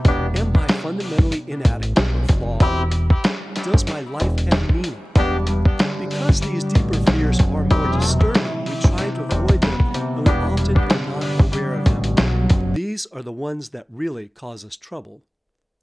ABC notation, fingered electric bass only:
X:1
M:4/4
L:1/16
Q:"Swing 16ths" 1/4=94
K:Em
V:1 name="Fingered electric bass" clef=bass
E,,,4 z3 G,,, z2 A,,,2 B,,,2 F,,,2 | E,,,4 z3 G,,, z2 E,,,3 z3 | E,,,4 z3 G,,, z2 A,,,2 B,,,2 F,,,2 | E,,,4 z3 G,,, z2 E,,,3 z3 |
E,,,4 z3 G,,, z2 A,,,2 B,,,2 F,,,2 |]